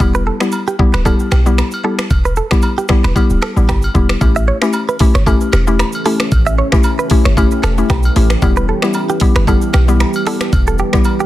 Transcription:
0.00 E1 G3 B3 E4 G4, kick, high agogo, shaker
0.15 B4, shaker
0.27 A4
0.40 G3 B3 E4 G4, finger snap, cross-stick, shaker
0.52 high agogo, low woodblock, shaker
0.67 G4, shaker
0.79 G3 B3 E4 G4, kick
0.94 D1 B4, finger snap, cross-stick, shaker
1.05 G3 B3 E4 G4 A4, kick, high agogo, shaker
1.19 shaker
1.31 B1 G4, finger snap, cross-stick, high agogo, shaker
1.46 G3 B3 E4 G4, shaker
1.58 finger snap, cross-stick, low woodblock, shaker
1.71 high agogo, shaker
1.84 G3 B3 E4 G4 A4
1.99 finger snap, cross-stick, shaker
2.10 E1, kick, high agogo, shaker
2.25 B4, shaker
2.36 A4, shaker
2.51 G3 B3 E4 G4, finger snap, kick, cross-stick, shaker
2.62 high agogo, low woodblock, shaker
2.78 G4, shaker
2.88 G3 B3 E4 G4, finger snap, kick, cross-stick, shaker
3.04 E1 B4, finger snap, cross-stick, shaker
3.15 G3 B3 E4 G4, kick, high agogo, shaker
3.30 D1, shaker
3.42 A4, finger snap, cross-stick, high agogo
3.56 A1 G3 B3 E4 G4, shaker
3.69 G1 G4, finger snap, kick, cross-stick, low woodblock, shaker
3.82 high agogo, shaker
3.94 E1 G3 B3 E4 G4, kick, shaker
4.09 finger snap, cross-stick, shaker
4.21 A1 E3 A3 C#4 E4 G4, kick, high agogo, shaker
4.36 E5, shaker
4.48 C#5
4.62 A3 C#4 E4 G4, finger snap, cross-stick, shaker
4.73 high agogo, low woodblock, shaker
4.89 B4, shaker
4.99 A3 C#4 E4 G4, kick, open hi-hat
5.15 G1 C#5, finger snap, cross-stick, shaker
5.26 A3 C#4 E4 G4 A4, kick, high agogo, shaker
5.41 shaker
5.52 E1 G4, finger snap, cross-stick, high agogo, shaker
5.67 A3 C#4 E4 G4, shaker
5.79 finger snap, cross-stick, low woodblock, shaker
5.92 high agogo, shaker
6.05 A3 C#4 E4 G4 A4, open hi-hat
6.20 finger snap, cross-stick, shaker
6.32 A1, kick, high agogo, shaker
6.46 E5, shaker
6.58 C#5
6.72 A3 C#4 E4 G4, finger snap, kick, cross-stick, shaker
6.83 high agogo, low woodblock, shaker
6.99 B4, shaker
7.10 A3 C#4 E4 G4, kick, open hi-hat
7.25 G1 C#5, finger snap, cross-stick, shaker
7.37 A3 C#4 E4 G4, kick, high agogo, shaker
7.51 shaker
7.63 E1 A4, finger snap, cross-stick, high agogo, shaker
7.78 A3 C#4 E4 G4, shaker
7.90 B1 G4, finger snap, kick, cross-stick, low woodblock, shaker
8.03 high agogo, shaker
8.16 A1 A3 C#4 E4 G4, open hi-hat
8.30 finger snap, cross-stick, shaker
8.42 E1 G3 B3 E4 G4, kick, high agogo, shaker
8.57 B4, shaker
8.69 A4
8.82 G3 B3 E4 G4, finger snap, cross-stick, shaker
8.93 high agogo, low woodblock, shaker
9.09 G4, shaker
9.20 G3 B3 E4 G4, kick, open hi-hat
9.36 G1 B4, finger snap, cross-stick, shaker
9.47 G3 B3 E4 G4 A4, kick, high agogo, shaker
9.62 shaker
9.73 B1 G4, finger snap, cross-stick, high agogo, shaker
9.88 G3 B3 E4 G4, shaker
10.00 finger snap, cross-stick, low woodblock, shaker
10.13 high agogo, shaker
10.27 G3 B3 E4 G4 A4, open hi-hat
10.41 finger snap, cross-stick, shaker
10.53 E1, kick, high agogo, shaker
10.67 A4, shaker
10.78 G4, shaker
10.93 G3 B3 E4 G4, finger snap, kick, cross-stick, shaker
11.04 high agogo, low woodblock, shaker
11.20 G4, shaker

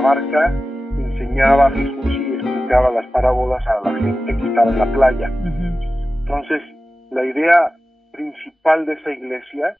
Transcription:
Already playing: A#3 C#4 F4 A#4
0.46 F#1
0.90 F#1
1.31 F#1
1.45 A#3 C#4 F4
1.49 G#4
1.73 F#1 A#3 C#4 F4
1.78 G#4
2.02 C#2 A#3 C#4 F4 C#5
2.42 A#3 C4 D#4
2.46 G4
2.72 G#1
3.17 G#1
3.57 D#1
3.84 A#3 C4 D#4 G4
3.99 G#2 A#3 C4 D#4 G#4
4.30 G#1
4.40 A#3 C4 F4
4.64 A#3
4.68 D#1 D4 F4
4.76 G4

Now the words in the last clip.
barca enseñaba a Jesús y explicaba las parábolas a la gente que estaba en la playa. Entonces, la idea principal de esa iglesia